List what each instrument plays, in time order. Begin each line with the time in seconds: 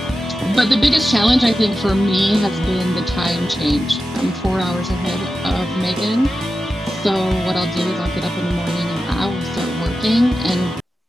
Already playing: lead electric guitar D4
0.08 picked electric bass E1, overdriven electric guitar E2 B2, lead electric guitar E4, kick, open hi-hat
0.38 picked electric bass E1, overdriven electric guitar E2 B2, open hi-hat
0.53 picked electric bass E2, overdriven electric guitar E2 C#3, lead electric guitar D4, snare, open hi-hat
0.83 picked electric bass E1, overdriven electric guitar E2 C#3, kick, open hi-hat
0.99 picked electric bass E1, overdriven electric guitar E2 B2, lead electric guitar D4, open hi-hat
1.28 picked electric bass E1, overdriven electric guitar E2 B2, kick, open hi-hat
1.43 picked electric bass E1, overdriven electric guitar E2 C#3, snare, open hi-hat
1.72 picked electric bass E1, overdriven electric guitar E2 C#3, lead electric guitar B3, open hi-hat
1.89 picked electric bass E1, overdriven electric guitar E2 B2, kick, open hi-hat
2.17 picked electric bass E1, overdriven electric guitar E2 B2, open hi-hat
2.34 picked electric bass E2, overdriven electric guitar E2 C#3, snare, open hi-hat
2.62 picked electric bass E1, overdriven electric guitar E2 C#3, kick, open hi-hat
2.78 picked electric bass E1, overdriven electric guitar E2 B2, open hi-hat
3.08 picked electric bass E1, overdriven electric guitar E2 B2, kick, open hi-hat
3.25 picked electric bass E1, overdriven electric guitar E2 C#3, snare, open hi-hat
3.54 picked electric bass E1, overdriven electric guitar E2 C#3, open hi-hat
3.70 picked electric bass E1, overdriven electric guitar E2 B2, kick, open hi-hat
3.99 picked electric bass E1, overdriven electric guitar E2 B2, open hi-hat
4.15 overdriven electric guitar E2 C#3, picked electric bass E2, snare, open hi-hat
4.45 picked electric bass E1, overdriven electric guitar E2 C#3, kick, open hi-hat
4.60 picked electric bass E1, overdriven electric guitar E2 B2, open hi-hat
4.90 picked electric bass E1, overdriven electric guitar E2 B2, kick, open hi-hat
5.05 picked electric bass E1, overdriven electric guitar E2 C#3, lead electric guitar D4, snare, open hi-hat
5.35 picked electric bass E1, overdriven electric guitar E2 C#3, open hi-hat
5.51 picked electric bass A1, overdriven electric guitar A2 E3, lead electric guitar C4, kick, open hi-hat
5.80 picked electric bass A1, overdriven electric guitar A2 E3, open hi-hat
5.96 overdriven electric guitar A2 F#3, picked electric bass A2, snare, open hi-hat
6.24 picked electric bass A1, overdriven electric guitar A2 F#3, lead electric guitar D4, kick, open hi-hat
6.41 picked electric bass A1, overdriven electric guitar A2 E3, open hi-hat
6.69 picked electric bass A1, overdriven electric guitar A2 E3, kick, open hi-hat
6.85 picked electric bass A1, overdriven electric guitar A2 F#3, snare, open hi-hat
7.14 picked electric bass A1, overdriven electric guitar A2 F#3, lead electric guitar E4, open hi-hat
7.30 picked electric bass A1, overdriven electric guitar A2 E3, kick, open hi-hat
7.59 picked electric bass A1, overdriven electric guitar A2 E3, open hi-hat
7.76 overdriven electric guitar A2 F#3, picked electric bass A2, lead electric guitar D4, snare, open hi-hat
8.05 picked electric bass A1, overdriven electric guitar A2 F#3, kick, open hi-hat
8.21 picked electric bass A1, overdriven electric guitar A2 E3, lead electric guitar D4, open hi-hat
8.50 picked electric bass A1, overdriven electric guitar A2 E3, kick, open hi-hat
8.66 picked electric bass A1, overdriven electric guitar A2 F#3, snare, open hi-hat
8.95 picked electric bass A1, overdriven electric guitar A2 F#3, lead electric guitar B3, open hi-hat
9.12 picked electric bass E1, overdriven electric guitar E2 B2, kick, open hi-hat
9.41 picked electric bass E1, overdriven electric guitar E2 B2, open hi-hat
9.56 overdriven electric guitar E2 C#3, picked electric bass E2, snare, open hi-hat
9.86 picked electric bass E1, overdriven electric guitar E2 C#3, kick, open hi-hat
10.02 picked electric bass E1, overdriven electric guitar E2 B2, open hi-hat
10.31 picked electric bass E1, overdriven electric guitar E2 B2, kick, open hi-hat
10.47 picked electric bass E1, overdriven electric guitar E2 C#3, snare, open hi-hat
10.76 picked electric bass E1, overdriven electric guitar E2 C#3, open hi-hat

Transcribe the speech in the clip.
but the biggest challenge I think for me has been the time change. I'm four hours ahead of Megan. So what I'll do is I'll get up in the morning and I will start working. And